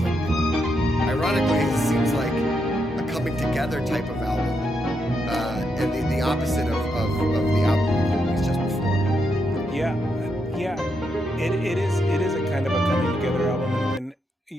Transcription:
Already playing: F1 F2 A#2 A#3 F4 G#4
0.05 A#3 F4 G#4 F5 G#5
0.11 D#3
0.15 A#3
0.20 D#4
0.24 G4
0.28 D#2 D#6
0.52 A#3 D#4 G4 G5 D6
0.64 C6
0.75 A#1 A#2 A#5
0.99 A#3 D#4 G4 G5 A#5
1.05 G#2
1.10 C4
1.14 D#4
1.19 G#1 G#4
1.23 G#2 C4 D#4 G#4 D#5 C6
1.48 A#5
1.53 A#2
1.58 A#3 G#5
1.62 D4
1.67 A#1 G#4
1.71 A#2 A#3 D4 G#4 A#4 G5
1.96 F5
2.03 D#3
2.07 A#3 F5
2.12 D#4
2.17 D#2 G4 A#4
2.21 D#3 A#3 D#4 D#5
2.70 G3 G#5
2.95 F3 F#5
3.07 D#3 E5
3.18 B1 B2 F#3 D#4 D#5
3.43 D#3 B3 D#4 F#4 B4
3.55 C#5
3.66 F#1 F#2 F#4 B4
3.90 D#3 D#4 F#4 B4
4.03 D#5
4.13 B1 B2 A#3 E4 F#5
4.37 E3 A#3 C#4 F#4 A#4
4.61 B1 B2 F#4 G#5
4.84 E3 C#4 E4 F#4 A#4 F#5
4.97 E5
5.08 B1 B2 B3 D#4 D#5
5.32 D#3 B3 D#4 F#4 B4
5.43 C#5
5.55 F#1 F#2 F#4 B4
5.79 D#3 D#4 F#4 B4
5.91 D#5
6.02 D#2 D#3 F#5
6.26 D#3 D#4 F#4 B4 D#5
6.38 E5
6.48 D#2 B4 F#5
6.72 D#3 D#4 F#4 B4 C#6
6.83 C6
6.95 G1 G2 A#3 D#4
7.19 D#3 A#3 D#4 A#4
7.30 A#5
7.41 G1 G2 G4 C6
7.65 D#3 D#4 A#4 A#5
7.88 F1 F2 C4 F4 G#5
8.12 G#3 C4 F4 G#4 G5
8.25 F5
8.35 C2 G#4 G#5
8.59 G#3 C4 F4 G#4
8.82 G1 G2 A#3 D#4 A#5
9.06 D#3 A#3 D#4 G4 G5
9.18 F5
9.30 G#1 G#2 G#3 F4 D#5
9.55 D#3 C4 D#4 F4 D5
9.68 C5
9.79 A#1 A#2 G3 D#4 A#4
10.04 D#3 A#3 D#4 G4
10.28 A#1 A#2 F3
10.53 F3 G3 A#3 D4 F4
10.76 D#2 D#3 D#4 C5, triangle
10.92 G4
11.01 A#4 D#5
11.09 A#3
11.14 G#4
11.25 A#2 G4
11.41 D#4
11.48 G4 D#5
11.56 G4
11.71 G2 F4 A#4
11.87 D#4
11.96 D#5
12.03 G3
12.19 G2 D#4
12.35 A#3
12.44 D#5
12.51 D#4
12.67 F2 D4 D5
12.83 D#4
12.90 C5 D#5
12.99 C3
13.03 A#4
13.14 C2 C4 D#4 G#4
13.31 C4
13.38 G#4 D#5
13.46 D#4
13.62 G#2 C4 C5
13.77 F4
13.85 F5
13.93 G#3

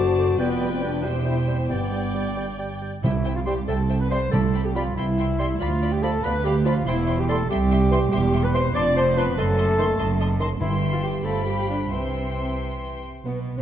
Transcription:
Already playing: F#1 F#2 F#4 C5 D5 A5
0.18 A3 C5 D5
0.39 F1 F2 G3 B3 B4 D5 G5
0.60 G3 D5 G5
0.72 C4
0.81 G3 D4 D5 G5
1.03 E1 E2 G3 G4 C5 E5 G5
1.25 G3 E4 C5 G5
1.47 G3 C4 C5 G5
1.69 G1 G2 G3 B3 D5 G5
1.92 G3 D5 G5
2.14 G3 D5 G5
2.36 G3 D5 G5
2.58 G3 D5 G5
2.81 G3 D5 G5
3.03 C2 C3 E3 E4 C5 E5 G5
3.25 C5 E5 G5
3.36 F3 F4 F5
3.46 G3 G4 C5 E5 G5 C6
3.68 C2 A3 A4 C5 E5 G5 A5
3.89 C5 E5 G5
4.01 B3 B4 B5
4.10 G3 C4 C5 E5 G5 C6
4.31 C2 C3 A3 A4 D5 G5 A5 B5
4.54 D5 G5 B5
4.65 G3 G4 G5
4.74 F3 G3 F4 D5 F5 G5 B5
4.97 C2 E3 E4 E5 G5 C6
5.19 E5 G5 C6
5.39 G3 E5 G5 C6
5.60 D2 F3 F4 D5 F5 B5
5.82 D5 F5 B5
5.92 G3 G4 G5
6.02 F3 A3 A4 D5 F5 A5 B5
6.23 D2 B3 B4 D5 F5 B5
6.45 G3 G4 D5 F5 G5 B5
6.65 F3 F4 D5 F5 B5
6.87 E1 E2 E3 E4 C5 E5 G5 C6
7.08 C5 G5 C6
7.19 G3 G4 G5
7.29 G3 A3 A4 C5 G5 A5 C6
7.49 C2 G3 G4 E5 G5 C6
7.71 E5 G5 C6
7.91 E3 E5 G5 C6
8.12 E1 E2 G3 G4 E5 G5 C6
8.33 E5 G5 C6
8.43 B3 B4 B5
8.54 E3 C4 C5 E5 G5 C6
8.75 F1 F2 D4 D5 A5 C6 D6
8.96 C4 C5 D5 A5 C6
9.17 F3 B3 B4 D5 A5 B5 C6
9.37 F#1 F#2 A3 A4 D#5 A5 C6
9.58 D#5 A5 C6
9.79 D#3 D#5 A5 C6
9.99 F#1 F#2 D#5 A5 C6
10.20 D#5 A5 C6
10.40 D#3 D#5 A5 C6
10.60 G1 G2 E3 E4 E5 G5 C6
10.93 F3 F4 F5
11.02 G3 G4 G5
11.24 G1 G2 F3 A3 A4 F5 G5 A5 B5
11.47 G3 G4 G5
11.69 D3 D4 D5
11.91 C2 C3 E3 C4 C5 E5 G5 C6
13.25 B1 B2 B3
13.57 C3 C4

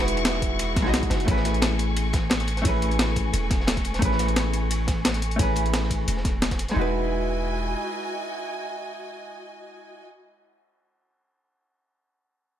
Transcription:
Already playing: E1 G#3 D#4 E4 F#4 G#4 B4 F#5 C#6
0.00 snare, ride
0.08 closed hi-hat
0.17 closed hi-hat, ride
0.25 snare, closed hi-hat, ride
0.35 snare
0.42 kick, closed hi-hat
0.59 closed hi-hat, ride
0.76 B1, kick, snare, closed hi-hat, ride
0.82 G#3 D#4 E4, snare
0.87 F#4 D#5
0.93 snare, closed hi-hat, ride
1.03 kick, closed hi-hat
1.10 F#1, snare, closed hi-hat, ride
1.20 closed hi-hat
1.25 A1 A3 C#4 E4 G#5 C#6, kick, closed hi-hat, ride
1.30 G#4 B4
1.37 snare
1.45 snare, closed hi-hat, ride
1.54 closed hi-hat
1.62 snare, closed hi-hat, ride
1.79 closed hi-hat, ride
1.97 closed hi-hat, ride
2.13 kick, snare, closed hi-hat, ride
2.30 snare, closed hi-hat, ride
2.40 snare, closed hi-hat
2.47 closed hi-hat, ride
2.57 snare, closed hi-hat
2.62 A1 A3 C#4 E4, kick, closed hi-hat, ride
2.67 G#4 B4
2.82 closed hi-hat, ride
2.91 closed hi-hat
2.99 snare, closed hi-hat, ride
3.08 snare
3.16 kick, closed hi-hat, ride
3.33 E1, closed hi-hat, ride
3.51 kick, snare, closed hi-hat, ride
3.61 snare
3.67 snare, closed hi-hat, ride
3.77 kick, closed hi-hat
3.84 closed hi-hat, ride
3.94 snare, closed hi-hat
3.99 A1 A3 C#4 E4, kick, closed hi-hat, ride
4.04 G#4 B4
4.11 snare
4.19 snare, closed hi-hat, ride
4.28 closed hi-hat
4.36 snare, closed hi-hat, ride
4.53 closed hi-hat, ride
4.71 closed hi-hat, ride
4.87 kick, snare, closed hi-hat, ride
5.05 snare, closed hi-hat, ride
5.13 snare, closed hi-hat
5.22 closed hi-hat
5.31 closed hi-hat
5.36 A1 A3 C#4 E4, kick, closed hi-hat, ride
5.41 G#4 B4
5.56 closed hi-hat, ride
5.66 closed hi-hat
5.73 snare, closed hi-hat, ride
5.83 snare
5.91 kick, closed hi-hat, ride
6.08 E1, closed hi-hat, ride
6.17 snare
6.25 kick, snare, closed hi-hat
6.42 snare, closed hi-hat
6.51 kick, snare, closed hi-hat, ride
6.59 closed hi-hat, ride
6.68 G#3, snare, closed hi-hat
6.74 E1 D#4 E4 F#4 D#5 G#5
6.79 F#4 B4

